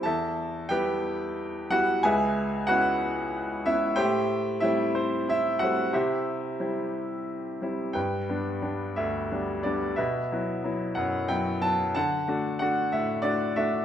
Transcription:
<<
  \new Staff \with { instrumentName = "Grand piano" } { \time 6/8 \key c \lydian \tempo 4. = 61 << { a''4 g''4. fis''8 | gis''4 fis''4. e''8 | g''4 e''8 c''8 e''8 fis''8 | e''2~ e''8 r8 |
\key g \major g''4. e''4 d''8 | e''4. fis''8 g''8 a''8 | a''4 fis''8 e''8 d''8 e''8 | } \\ { <a' e''>4 <g' b'>4. fis'8 | <gis' b' e''>4 <fis' b'>4. e'8 | <g' c'' e''>4 e'8 c'8 e'8 fis'8 | <e' g' c''>2~ <e' g' c''>8 r8 |
b'4. r4. | b'4. r4. | fis''4. r4. | } >> }
  \new Staff \with { instrumentName = "Grand piano" } { \time 6/8 \key c \lydian e,4 <g b e'>4 r8 <g b e'>8 | cis,4 <b cis' e'>4 r8 <b cis'>8 | a,4 <g a c'>4 r8 <g a c'>8 | c4 <g c' e'>4 r8 <g c' e'>8 |
\key g \major g,8 <g b d'>8 <g b d'>8 d,8 <g b d'>8 <g b d'>8 | b,8 <fis b e'>8 <fis b e'>8 fis,8 <fis b e'>8 <fis b e'>8 | d8 <a d' fis'>8 <a d' fis'>8 a,8 <a d' fis'>8 <a d' fis'>8 | }
>>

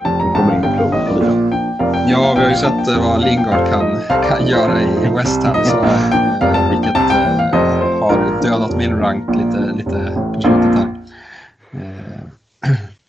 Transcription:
<<
  \new Staff \with { instrumentName = "Upright piano" } { \time 2/4 \key bes \major \tempo 4 = 104 a''16 bes''16 a''16 f''16 g''16 f''16 ees''16 <f' bes' d''>16~ | <f' bes' d''>8 g''8 <bes' d'' f''>16 g''8 f''16 | g''16 f''16 a''16 g''8. f''16 g''16 | <a' c'' f''>8 ees''8 <a' c'' f''>16 d''8 <f' a' c''>16~ |
<f' a' c''>4 r8 ees''16 <f' bes' d''>16~ | <f' bes' d''>8 g''8 <bes' d'' f''>16 a''8 g''16 | a''16 g''8 f''16 <a' c'' ees''>8 c''8 | <d' f' bes'>2~ |
<d' f' bes'>4 r4 | <bes,, f, f bes d' f'>8 r4. | }
  \new Staff \with { instrumentName = "Upright piano" } { \clef bass \time 2/4 \key bes \major <f,, f,>8 <a,, a,>8 <g,, g,>8 <a,, a,>8 | <bes,, bes,>8 <f bes d'>8 <f,, f,>8 <f bes d'>8 | <bes,, bes,>8 <f bes d'>8 <f,, f,>8 <f bes d'>8 | <f,, f,>8 <f a ees'>8 <c, c>8 <f a ees'>8 |
<f,, f,>8 <f a ees'>8 <c, c>8 <f a ees'>8 | <bes,, bes,>8 <f bes d'>8 <f,, f,>8 <f bes d'>8 | <c, c>8 <e bes c'>8 <f,, f,>8 <f a c'>8 | <bes,, bes,>8 <f bes d'>8 <f,, f,>8 <f bes d'>8 |
<bes,, bes,>8 <f bes d'>8 <f,, f,>8 <a,, a,>8 | r2 | }
>>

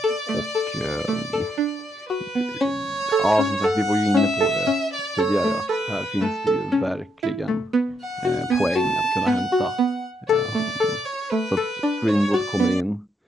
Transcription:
<<
  \new Staff \with { instrumentName = "Violin" } { \time 5/4 \key a \mixolydian \tempo 4 = 117 d''1 b'4 | cis''2 fis''4 e''4. d''8 | cis''4 b'4 a'4 r2 | r8 fis''4 gis''8 a''4 fis''4. r8 |
d''4. cis''8 b'4. cis''8 d''4 | }
  \new Staff \with { instrumentName = "Synth pluck" } { \time 5/4 \key a \mixolydian a'8 a8 a'4 a8 a'8 d'4 fis'8 b8 | cis'4 a'8 cis'8 a'4 cis'8 a'8 cis'4 | a'8 a8 a'4 a8 a'8 cis'4 e'8 a8 | b4 fis'8 b8 fis'4 b8 fis'8 b4 |
a'8 a8 a'4 a8 a'8 d'4 fis'8 b8 | }
>>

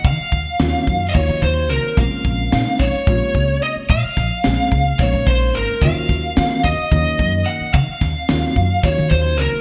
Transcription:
<<
  \new Staff \with { instrumentName = "Lead electric guitar" } { \time 7/8 \key ees \dorian \tempo 4 = 109 f''4.~ f''16. ees''32 des''8 c''8 bes'8 | f''4. des''4. ees''8 | f''2 des''8 c''8 bes'8 | f''4. ees''4. ges''8 |
f''2 des''8 c''8 bes'8 | }
  \new Staff \with { instrumentName = "Grand piano" } { \time 7/8 \key ees \dorian r4 <ees ges bes des' f'>8 r8 <ees ges bes des' f'>4. | <des aes bes c' f'>4 <des aes bes c' ees'>8 r8 <c des aes bes f'>4. | r4 <des aes bes c' aes'>8 r8 <des aes bes c' ees'>4. | <ees ges bes des' f'>4 <ees ges bes des' f'>8 r8 <ees ges bes des' ees'>4. |
r4 <ees ges bes des' f'>8 r8 <ees ges bes des' f'>4. | }
  \new Staff \with { instrumentName = "Upright bass" } { \clef bass \time 7/8 \key ees \dorian ees16 r16 ees,16 r16 ees,16 r16 ges,8 ees,16 ees16 ees,8 des,16 r16 | bes,,16 r16 bes,,8 bes,16 r16 bes,,16 r16 bes,,16 r16 des,8 r8 | bes,16 r16 bes,,16 r16 bes,,16 r16 des,8 bes,,16 bes,16 bes,,8 aes,,16 r16 | ees,16 r16 ees,8 ees16 r16 ees,16 r16 ees,16 r16 ges,8 r8 |
ees16 r16 ees,16 r16 ees,16 r16 ges,8 ees,16 ees16 ees,8 des,16 r16 | }
  \new DrumStaff \with { instrumentName = "Drums" } \drummode { \time 7/8 <hh bd>8 <hh bd>8 <hh sn>8 <hh bd>8 <hh bd>8 <hh bd>8 <hh sn>8 | <hh bd>8 <hh bd>8 <hh sn>8 <hh bd>8 <hh bd>8 <hh bd>8 hh8 | <hh bd>8 <hh bd>8 <hh sn>8 <hh bd>8 <hh bd>8 <hh bd>8 hh8 | <hh bd>8 <hh bd>8 <hh sn>8 <hh bd>8 <hh bd>8 <hh bd>8 hh8 |
<hh bd>8 <hh bd sn>8 <hh sn>8 <hh bd>8 <hh bd>8 <hh bd>8 <hh sn>8 | }
>>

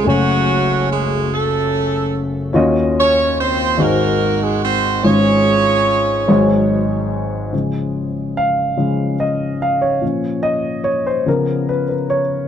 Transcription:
<<
  \new Staff \with { instrumentName = "Horn section" } { \time 6/8 \key des \major \tempo 4. = 48 << { <ges ges'>4 <aes aes'>8 <a a'>4 r8 | r8 <des' des''>8 <c' c''>8 <bes bes'>8. <aes aes'>16 <c' c''>8 | <des' des''>2 r4 | r2. |
r2. | } \\ { <a des'>4. des'4. | r4. <ees' ges'>4. | <f' aes'>2 r4 | r2. |
r2. | } >> }
  \new Staff \with { instrumentName = "Grand piano" } { \time 6/8 \key des \major <a ges' des'' aes''>2. | <des' f' ges' ees''>4. <aes ees' ges' c''>4. | <aes des' f' des''>4. <ges aes ees' des''>4. | r4 f''4 ees''8 f''16 des''16~ |
des''8 ees''8 des''16 c''16 bes'8 ces''16 ces''16 des''8 | }
  \new Staff \with { instrumentName = "Grand piano" } { \clef bass \time 6/8 \key des \major <ges,, ges,>2. | <ees, ees>4. <aes,, aes,>4. | <aes,, aes,>4. <aes,, aes,>4. | <des f aes>4. <des f aes>8 r4 |
<bes, f des'>4. <des f ces'>8 r4 | }
>>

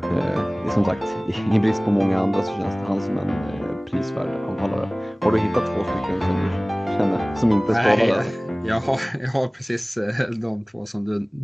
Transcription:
<<
  \new Staff \with { instrumentName = "Grand piano" } { \time 2/4 \key f \major \tempo 4 = 92 <c'' c'''>16 <a' a''>16 <d'' d'''>8 <c'' c'''>16 <bes' bes''>16 <a' a''>8~ | <a' a''>16 <g' g''>16 <a' a''>8 <g' g''>16 <f' f''>16 <a' a''>16 <g' g''>16~ | <g' g''>2~ | <g' g''>4. r8 |
<c'' c'''>16 <a' a''>16 <d'' d'''>8 <c'' c'''>16 <bes' bes''>16 <a' a''>8~ | <a' a''>16 <g' g''>16 <f' f''>16 <a' a''>16 <g' g''>16 <a' a''>16 <b' b''>8 | <c'' c'''>2 | }
  \new Staff \with { instrumentName = "Grand piano" } { \time 2/4 \key f \major <f, a>8 <a c' f'>8 c,8 <a c' f'>8 | a,8 <a c' f'>8 a,8 <a c' f'>8 | <g, b>8 <b d' f'>8 d,8 <b d' f'>8 | <c e'>8 <bes c' e'>8 g,8 <bes c' e'>8 |
<f, a>8 <a c' f'>8 c,8 <ges,, ges,>8 | <g, b>8 <f b d'>8 d,8 <f b d'>8 | c8 <f a c'>8 f,8 <f a c'>8 | }
>>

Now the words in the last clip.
Eh, som sagt, i brist på många andra så känns det han som en eh, prisvärd anfallare. Har du hittat två stycken som du känner som inte är skadade? Nej, jag har, jag har precis eh, de två som du,